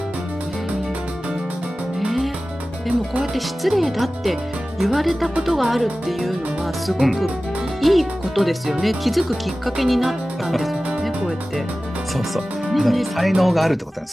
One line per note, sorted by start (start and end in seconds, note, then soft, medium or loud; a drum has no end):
0.00 0.11 G2 medium
0.00 0.15 G4 medium
0.00 0.13 A#4 soft
0.00 0.12 C5 soft
0.00 0.12 E5 medium
0.13 0.49 F2 loud
0.13 0.66 F3 medium
0.13 0.40 C4 medium
0.13 0.27 D4 medium
0.13 0.40 D4 medium
0.13 0.27 F4 medium
0.13 0.27 A4 medium
0.13 0.40 A4 medium
0.13 0.27 D5 medium
0.13 0.27 F5 medium
0.13 pandeiro medium
0.28 0.54 D4 medium
0.28 0.39 A4 soft
0.28 0.39 D5 soft
0.28 0.39 F5 soft
0.28 pandeiro soft
0.40 muted cavaquinho stroke soft
0.40 pandeiro medium
0.51 0.70 F2 medium
0.51 0.69 C4 medium
0.51 0.77 C4 medium
0.51 0.77 D4 medium
0.51 0.81 A4 soft
0.51 0.77 A4 medium
0.51 0.80 D5 soft
0.51 0.80 F5 medium
0.51 pandeiro medium
0.68 1.16 C2 loud
0.68 1.21 C3 medium
0.68 0.96 D4 medium
0.68 pandeiro medium
0.82 1.20 C4 medium
0.82 1.20 D4 medium
0.82 1.20 A4 medium
0.82 0.93 A4 soft
0.82 0.94 D5 soft
0.82 0.94 F5 soft
0.82 pandeiro soft
0.94 1.08 D4 medium
0.94 1.23 F4 medium
0.94 1.07 A4 medium
0.94 1.07 D5 medium
0.94 1.05 F5 medium
0.94 pandeiro medium
1.07 1.22 A4 soft
1.07 1.22 D5 medium
1.07 1.21 F5 medium
1.07 pandeiro medium
1.23 1.76 F3 soft
1.23 1.71 F3 loud
1.23 1.50 C4 medium
1.23 1.36 D4 medium
1.23 1.37 D4 medium
1.23 1.50 D4 medium
1.23 1.36 A4 medium
1.23 1.50 A4 medium
1.23 1.37 D5 medium
1.23 1.36 F5 medium
1.23 pandeiro medium
1.37 1.65 C4 medium
1.37 1.49 A4 soft
1.37 1.49 D5 soft
1.37 1.49 F5 soft
1.37 pandeiro soft
1.50 muted cavaquinho stroke soft
1.50 pandeiro medium
1.62 1.78 B3 medium
1.62 2.01 C4 medium
1.62 2.01 D4 medium
1.62 1.91 A4 medium
1.62 2.01 A4 medium
1.62 1.90 D5 medium
1.62 1.90 F5 medium
1.62 pandeiro medium
1.78 2.31 C3 medium
1.78 2.14 F3 loud
1.78 2.05 C4 medium
1.78 pandeiro medium
1.93 2.03 A4 soft
1.93 2.04 D5 soft
1.93 2.04 F5 medium
1.93 pandeiro soft
2.04 2.22 C4 medium
2.04 2.18 D4 medium
2.04 2.22 D4 soft
2.04 2.17 A4 medium
2.04 2.22 A4 medium
2.04 2.17 D5 medium
2.04 2.16 F5 medium
2.04 pandeiro medium
2.17 2.30 C2 medium
2.17 2.32 A4 soft
2.17 2.32 D5 soft
2.17 2.31 F5 soft
2.17 pandeiro medium
2.33 2.69 E2 loud
2.33 2.86 E3 medium
2.33 2.46 D4 medium
2.33 2.60 D4 medium
2.33 2.46 G#4 medium
2.33 2.60 G#4 medium
2.33 2.47 B4 medium
2.33 2.60 C#5 medium
2.33 2.47 E5 medium
2.33 pandeiro medium
2.48 2.77 C#4 medium
2.48 2.60 G#4 soft
2.48 2.60 B4 soft
2.48 2.60 E5 soft
2.48 pandeiro soft
2.60 muted cavaquinho stroke soft
2.60 pandeiro medium
2.72 2.91 E2 medium
2.72 3.07 A#3 medium
2.72 2.97 D4 medium
2.72 2.97 G#4 medium
2.72 3.01 G#4 soft
2.72 3.01 B4 soft
2.72 2.97 C#5 medium
2.72 3.01 E5 soft
2.72 pandeiro medium
2.88 3.36 B1 loud
2.88 3.41 B2 medium
2.88 pandeiro medium
3.03 3.17 G#3 medium
3.03 3.26 D4 medium
3.03 3.26 G#4 medium
3.03 3.15 G#4 soft
3.03 3.16 B4 soft
3.03 3.26 C#5 medium
3.03 3.16 E5 soft
3.03 pandeiro soft
3.16 3.48 A#3 medium
3.16 3.29 D4 medium
3.16 3.28 G#4 medium
3.16 3.28 B4 medium
3.16 3.27 E5 medium
3.16 pandeiro medium
3.28 3.38 D4 medium
3.28 3.38 G#4 medium
3.28 3.42 G#4 medium
3.28 3.42 B4 medium
3.28 3.39 C#5 medium
3.28 3.42 E5 medium
3.28 pandeiro medium
3.42 3.96 E3 medium
3.42 3.67 E3 loud
3.42 4.27 B3 loud
3.42 3.69 D4 medium
3.42 3.56 D4 medium
3.42 3.69 G#4 medium
3.42 3.57 G#4 medium
3.42 3.57 B4 medium
3.42 3.69 C#5 medium
3.42 3.57 E5 medium
3.42 pandeiro medium
3.58 3.69 G#4 soft
3.58 3.70 B4 soft
3.58 3.70 E5 medium
3.58 pandeiro soft
3.70 3.95 G#2 medium
3.70 muted cavaquinho stroke soft
3.70 pandeiro medium
3.82 4.21 D4 medium
3.82 4.21 G#4 medium
3.82 4.11 G#4 medium
3.82 4.11 B4 medium
3.82 4.21 C#5 medium
3.82 4.10 E5 medium
3.82 pandeiro medium
3.99 4.24 F#2 medium
3.99 4.51 B2 medium
3.99 pandeiro medium
4.13 4.25 G#4 soft
4.13 4.26 B4 soft
4.13 4.26 E5 soft
4.13 pandeiro soft
4.25 4.50 E2 medium
4.25 4.49 D4 medium
4.25 4.39 D4 medium
4.25 4.52 D4 medium
4.25 4.49 G#4 medium
4.25 4.39 G#4 medium
4.25 4.39 B4 medium
4.25 4.50 C#5 medium
4.25 4.38 E5 medium
4.25 pandeiro medium
4.38 4.53 G#4 soft
4.38 4.53 B4 soft
4.38 4.52 E5 soft
4.38 pandeiro medium
4.53 4.88 D#2 loud
4.53 5.06 D#3 medium
4.53 4.77 G3 medium
4.53 4.77 A#3 medium
4.53 4.72 A#3 medium
4.53 4.67 D4 medium
4.53 4.78 D4 medium
4.53 4.67 G4 medium
4.53 4.67 D5 medium
4.53 4.67 D#5 medium
4.53 pandeiro medium
4.68 4.97 A3 medium
4.68 4.79 G4 soft
4.68 4.80 D5 soft
4.68 4.79 D#5 soft
4.68 pandeiro soft
4.80 5.18 G3 medium
4.80 5.18 A#3 medium
4.80 5.18 D4 medium
4.80 muted cavaquinho stroke soft
4.80 pandeiro medium
4.92 5.11 D#2 medium
4.92 5.12 G3 medium
4.92 5.22 G4 soft
4.92 5.21 D5 soft
4.92 5.21 D#5 soft
4.92 pandeiro medium
5.08 5.56 A#1 loud
5.08 5.61 A#2 medium
5.08 5.26 A3 medium
5.08 pandeiro medium
5.23 5.60 G3 medium
5.23 5.47 G3 medium
5.23 5.60 A#3 medium
5.23 5.60 D4 medium
5.23 5.34 G4 soft
5.23 5.36 D5 soft
5.23 5.35 D#5 soft
5.23 pandeiro soft
5.35 5.48 D4 medium
5.35 5.48 G4 medium
5.35 5.46 D5 medium
5.35 5.47 D#5 medium
5.35 pandeiro medium
5.48 5.65 A3 medium
5.48 5.62 G4 medium
5.48 5.62 D5 medium
5.48 5.62 D#5 medium
5.48 pandeiro medium
5.63 6.11 D#3 loud
5.63 6.16 D#3 soft
5.63 5.90 G3 medium
5.63 5.81 A#3 loud
5.63 5.90 A#3 soft
5.63 5.77 D4 medium
5.63 5.90 D4 medium
5.63 5.77 G4 medium
5.63 5.77 D5 medium
5.63 5.77 D#5 medium
5.63 pandeiro medium
5.78 6.04 A3 medium
5.78 5.91 D5 soft
5.78 5.90 D#5 soft
5.78 pandeiro soft
5.90 muted cavaquinho stroke soft
5.90 pandeiro medium
6.02 6.27 G3 medium
6.02 6.17 A#3 medium
6.02 6.27 A#3 medium
6.02 6.28 D4 medium
6.02 6.31 G4 medium
6.02 6.30 D5 medium
6.02 6.31 D#5 medium
6.02 pandeiro medium
6.18 6.71 A#2 medium
6.18 6.54 D#3 medium
6.18 6.31 A#3 medium
6.18 pandeiro medium
6.32 6.69 G3 medium
6.32 6.69 A#3 medium
6.32 6.70 D4 medium
6.32 6.45 G4 soft
6.32 6.46 D5 soft
6.32 6.46 D#5 soft
6.32 pandeiro soft
6.44 6.71 D4 medium
6.44 6.59 D4 medium
6.44 6.59 G4 medium
6.44 6.58 D5 medium
6.44 6.59 D#5 medium
6.44 pandeiro medium
6.58 6.71 D#2 medium
6.58 6.73 G4 soft
6.58 6.72 D5 soft
6.58 6.73 D#5 soft
6.58 pandeiro medium
6.73 7.09 F#2 loud
6.73 7.26 F#2 medium
6.73 7.10 E3 medium
6.73 7.11 A3 medium
6.73 7.11 C4 medium
6.73 6.86 E4 loud
6.73 6.87 F#4 medium
6.73 6.87 A4 medium
6.73 6.88 C5 medium
6.73 pandeiro medium
6.77 6.88 E5 medium
6.87 7.14 F#4 medium
6.87 7.02 E5 soft
6.87 pandeiro soft
6.91 7.01 A4 soft
6.91 7.01 C5 soft
7.00 muted cavaquinho stroke soft
7.00 pandeiro medium
7.12 7.30 F#2 medium
7.12 7.37 E3 medium
7.12 7.37 A3 medium
7.12 7.37 C4 medium
7.12 7.29 G4 loud
7.12 7.42 C5 soft
7.12 7.41 E5 soft
7.12 pandeiro medium
7.16 7.42 A4 soft
7.28 7.75 C2 loud
7.28 7.82 F#2 medium
7.28 7.42 F#4 medium
7.28 pandeiro medium
7.43 7.80 E3 medium
7.43 7.80 A3 medium
7.43 7.80 C4 medium
7.43 7.67 G4 medium
7.43 7.55 A4 soft
7.43 7.56 C5 soft
7.43 7.56 E5 soft
7.43 pandeiro soft
7.55 7.69 F#4 medium
7.55 7.69 A4 medium
7.55 7.69 C5 medium
7.55 7.68 E5 medium
7.55 pandeiro medium
7.67 7.82 F#4 medium
7.67 7.83 A4 medium
7.67 7.83 C5 medium
7.67 7.82 E5 medium
7.67 pandeiro medium
7.83 8.31 B1 loud
7.83 8.36 B2 medium
7.83 8.21 F#3 medium
7.83 8.21 A3 medium
7.83 7.97 D#4 medium
7.83 8.21 D#4 medium
7.83 7.99 E4 loud
7.83 7.97 A4 medium
7.83 7.97 B4 medium
7.83 7.97 D#5 medium
7.83 pandeiro medium
7.97 8.24 F#4 loud
7.97 8.10 B4 soft
7.97 8.11 D#5 soft
7.97 pandeiro soft
8.01 8.10 A4 soft
8.10 muted cavaquinho stroke soft
8.10 pandeiro medium
8.22 8.61 F#3 medium
8.22 8.61 A3 medium
8.22 8.38 D#4 medium
8.22 8.61 D#4 medium
8.22 8.52 A4 medium
8.22 8.51 B4 medium
8.22 8.51 D#5 medium
8.22 pandeiro medium
8.38 8.91 F#2 medium
8.38 8.74 B2 loud
8.38 8.52 D#4 loud
8.38 pandeiro medium
8.53 8.65 A4 soft
8.53 8.66 B4 soft
8.53 8.66 D#5 medium
8.53 pandeiro soft
8.64 8.89 F#3 medium
8.64 8.89 A3 medium
8.64 8.79 D#4 medium
8.64 8.89 D#4 medium
8.64 8.96 F#4 loud
8.64 8.79 A4 medium
8.64 8.78 B4 medium
8.64 8.77 D#5 medium
8.64 pandeiro medium
8.78 8.90 F#2 medium
8.78 8.93 A4 soft
8.78 8.92 B4 soft
8.78 8.92 D#5 medium
8.78 pandeiro medium
8.93 9.29 E2 loud
8.93 9.46 E3 medium
8.93 9.31 B3 medium
8.93 9.07 D4 medium
8.93 9.08 D4 medium
8.93 9.31 D4 medium
8.93 9.07 G4 medium
8.93 9.31 G4 medium
8.93 9.07 B4 medium
8.93 9.07 E5 medium
8.93 pandeiro medium
9.09 9.19 G4 soft
9.09 9.20 B4 soft
9.09 9.20 E5 soft
9.09 pandeiro soft
9.20 muted cavaquinho stroke soft
9.20 pandeiro medium
9.32 9.50 E2 loud
9.32 9.47 A3 medium
9.32 9.57 B3 medium
9.32 9.57 D4 medium
9.32 9.61 G4 soft
9.32 9.57 G4 medium
9.32 9.61 B4 soft
9.32 9.60 E5 soft
9.32 pandeiro medium
9.48 9.95 B1 loud
9.48 10.01 B2 medium
9.48 9.76 B3 medium
9.48 pandeiro medium
9.62 10.00 B3 medium
9.62 10.00 D4 medium
9.62 9.74 G4 soft
9.62 10.00 G4 medium
9.62 9.75 B4 soft
9.62 9.75 E5 soft
9.62 pandeiro soft
9.75 9.88 D4 medium
9.75 10.05 G4 loud
9.75 9.88 G4 medium
9.75 9.87 B4 medium
9.75 9.86 E5 medium
9.75 pandeiro medium
9.87 10.02 G4 medium
9.87 10.02 B4 medium
9.87 10.01 E5 medium
9.87 pandeiro medium
10.03 10.56 E3 medium
10.03 10.51 E3 loud
10.03 10.30 B3 medium
10.03 10.16 D4 medium
10.03 10.30 D4 medium
10.03 10.19 E4 loud
10.03 10.17 G4 medium
10.03 10.30 G4 medium
10.03 10.17 B4 medium
10.03 10.16 E5 medium
10.03 pandeiro medium
10.17 10.41 C4 loud
10.17 10.29 G4 soft
10.17 10.30 B4 soft
10.17 10.30 E5 soft
10.17 pandeiro soft
10.30 muted cavaquinho stroke soft
10.30 pandeiro medium
10.41 10.56 B3 medium
10.41 10.81 B3 medium
10.41 10.81 D4 medium
10.41 10.82 G4 medium
10.41 10.71 G4 medium
10.41 10.71 B4 medium
10.41 10.70 E5 medium
10.41 pandeiro medium
10.57 11.11 B2 medium
10.57 10.94 E3 medium
10.57 10.83 D4 loud
10.57 pandeiro medium
10.73 10.83 G4 soft
10.73 10.84 B4 soft
10.73 10.84 E5 medium
10.73 pandeiro soft
10.84 11.09 B3 medium
10.84 10.98 D4 medium
10.84 11.24 D4 loud
10.84 11.09 D4 medium
10.84 10.98 G4 medium
10.84 11.10 G4 medium
10.84 10.97 B4 medium
10.84 10.96 E5 medium
10.84 pandeiro medium
10.98 11.11 F2 medium
10.98 11.13 G4 soft
10.98 11.12 B4 soft
10.98 11.12 E5 soft
10.98 pandeiro medium
11.13 11.66 G2 medium
11.13 11.49 G2 loud
11.13 11.40 F3 medium
11.13 11.40 B3 medium
11.13 11.40 D4 medium
11.13 11.27 F4 medium
11.13 11.27 G4 medium
11.13 11.27 B4 medium
11.13 11.27 D5 medium
11.13 pandeiro medium
11.28 11.54 B3 medium
11.28 11.39 G4 soft
11.28 11.39 B4 medium
11.28 11.40 D5 soft
11.28 pandeiro soft
11.40 muted cavaquinho stroke soft
11.40 pandeiro medium
11.52 11.69 G2 medium
11.52 11.78 F3 medium
11.52 11.66 A3 medium
11.52 11.78 B3 medium
11.52 11.78 D4 medium
11.52 11.82 G4 soft
11.52 11.81 B4 medium
11.52 11.81 D5 medium
11.52 pandeiro medium
11.67 12.15 D2 loud
11.67 12.22 D3 medium
11.67 11.81 G3 medium
11.67 pandeiro medium
11.82 12.07 F3 medium
11.82 11.89 A3 medium
11.82 12.07 B3 medium
11.82 12.07 D4 medium
11.82 11.94 G4 soft
11.82 11.94 B4 soft
11.82 11.95 D5 medium
11.82 pandeiro soft
11.94 12.21 B3 medium
11.94 12.08 F4 medium
11.94 12.08 G4 medium
11.94 12.07 B4 medium
11.94 12.06 D5 medium
11.94 pandeiro medium
12.07 12.19 F3 medium
12.07 12.19 B3 medium
12.07 12.19 D4 medium
12.07 12.22 G4 medium
12.07 12.22 B4 medium
12.07 12.21 D5 medium
12.07 pandeiro medium
12.22 12.77 G2 medium
12.22 12.61 F3 medium
12.22 12.71 G3 loud
12.22 12.50 G3 medium
12.22 12.62 B3 medium
12.22 12.62 D4 medium
12.22 12.36 F4 medium
12.22 12.36 G4 medium
12.22 12.37 B4 medium
12.22 12.37 D5 medium
12.22 pandeiro medium
12.38 12.48 G4 soft
12.38 12.49 B4 soft
12.38 12.49 D5 soft
12.38 pandeiro soft
12.49 13.30 D4 loud
12.49 muted cavaquinho stroke soft
12.49 pandeiro medium
12.61 13.01 F3 medium
12.61 13.02 B3 medium
12.61 13.02 D4 medium
12.61 12.91 G4 medium
12.61 12.91 B4 medium
12.61 12.90 D5 medium
12.61 pandeiro soft
12.79 13.32 D3 medium
12.79 13.14 G3 medium
12.79 pandeiro medium
12.92 13.04 G4 soft
12.92 13.05 B4 soft
12.92 13.05 D5 medium
12.92 pandeiro soft
13.05 13.30 F3 medium
13.05 13.30 B3 medium
13.05 13.30 D4 medium
13.05 13.19 F4 medium
13.05 13.19 G4 medium
13.05 13.18 B4 medium
13.05 13.17 D5 medium
13.05 pandeiro medium
13.18 13.31 G#2 medium
13.18 13.33 G4 soft
13.18 13.33 B4 soft
13.18 13.32 D5 medium
13.18 pandeiro medium
13.34 13.69 A2 loud
13.34 13.74 A2 medium
13.34 13.51 G3 medium
13.34 13.47 C4 medium
13.34 13.51 C4 medium
13.34 13.51 E4 medium
13.34 13.47 G4 medium
13.34 13.47 C5 medium
13.34 13.47 E5 medium
13.34 13.46 A5 medium
13.34 pandeiro medium
13.47 13.58 C5 soft
13.47 13.59 E5 soft
13.47 13.59 A5 soft
13.47 pandeiro soft
13.59 13.74 G3 medium
13.59 13.74 A3 medium
13.59 13.74 C4 medium
13.59 13.74 E4 medium
13.59 muted cavaquinho stroke soft
13.59 pandeiro medium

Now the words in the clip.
うん。ね。えでもこうやって失礼だって言われたことがあるっていうのはすごくいいいことですよね。気づくきっかけになったんですもんね、 こうやって。そうそう。ねね才能があるってことなんです。